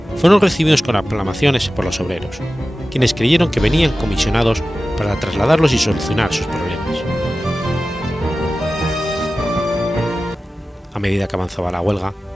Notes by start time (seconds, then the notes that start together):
Already playing: F3 F4
0.07 G#1 G#2 C#4 F4 C#5
0.27 G#1 G#2 F4 C#5 G#5
0.46 G#1 G#2 D#4 F4 G#4 F5
0.65 G#1 G#2 F4 C#5
0.85 G#1 G#2 C#4 F4 C#5 G#5
1.04 G#1 G#2 F4 G#4 F5
1.23 F#1 F#2 F#3 A#3 F#4 C#5
1.42 F#1 F#2 F#4 C#5 A#5
1.61 F#1 F#2 F4 F#4 A#4 F#5
1.80 F#1 F#2 F#4 C#5
2.00 F#1 F#2 C#4 F#4 C#5 A#5
2.19 F#1 F#2 F#4 A#4 F#5
2.39 C2 C3 E3 G3 E4 C5
2.58 C2 C3 C4 E4 C5 G5
2.77 C2 C3 E4 G4 E5
2.97 A#1 A#2 D3 G#3 F4 G#4 D5
3.05 A#2
3.13 A#2
3.17 A#1 A#2 D4 F4 D5 G#5
3.28 A#2
3.36 A#1 A#2 D4 F4 G#4 A#4 D5 F5
3.43 A#2
3.56 D#2 D#3 G3 D#4 D#5, concert bass drum, crash
3.67 D#4
3.77 D#2 D#3 A#3
3.87 G4
3.96 D#2 G3 F4 A#4 F5
4.06 G4
4.15 D#2 D#3 G3 A#3 G4 G5
4.26 A#5
4.35 G5
4.45 A#4
4.54 D#2 G3 G4 A4 A5
4.65 A#3
4.72 D2 D3 F3 A#3 F4 A#4 A#5
4.84 D4
4.93 D2 F3 A#3
5.04 F4
5.12 D2 A#3 A#4 C5 C6
5.23 F4
5.31 D2 D3 F3 A#3 F4 A#4 F5 A#5
5.43 A#5
5.53 F5
5.62 A#4
5.70 D2 A#3 F4 F5
5.81 A#3
5.88 D#2 D#3 G3 A#3 D#4 G4 G5
5.99 D#4
6.09 D#2 G3 A#3
6.18 G4
6.28 D#2 A#3 A4 A#4 A5
6.38 G4
6.47 D#2 D#3 G3 A#3 G4 A#4 G5 A#5
6.67 G5
6.77 A#4
6.86 D#2 A#3 G4 C5 C6
6.96 A#3
7.05 F1 F2 F3 G3 A3 F4 C5 C6
7.15 F4
7.24 F1 F2 G3
7.35 G4
7.43 F1 F2 A3 A4 D5 D6
7.55 G4
7.62 F1 F2 F3 G3 A3 C5 G5 C6
7.74 A5
7.82 G5
7.92 G4
8.01 F1 F2 A3 A4 A5
8.11 G4
8.20 D#2 D#3 G3 A#3 G4 A#4 A#5
8.31 D#4
8.39 D#2 G3 A#3
8.51 G4
8.60 D#2 A#3 A#4 D#5 D#6
8.70 G4
8.78 D#2 D#3 G5
8.98 G5
9.08 A#4
9.17 D#2 A#3 G4
9.28 A#3
9.37 A#1 A#2 D3 F3 A#3 D4 F4 D5 D6
9.47 F3
9.56 A#1 A#2 F3 A#3
9.66 F4
9.75 A#1 A#2 A#3 A#4
9.86 F4
9.94 A#1 A#2 D3 F3 A#3 F4 A#4 F5 A#5
10.14 F5
10.24 A#4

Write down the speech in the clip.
fueron recibidos con aclamaciones por los obreros, quienes creyeron que venían comisionados para trasladarlos y solucionar sus problemas. A medida que avanzaba la huelga,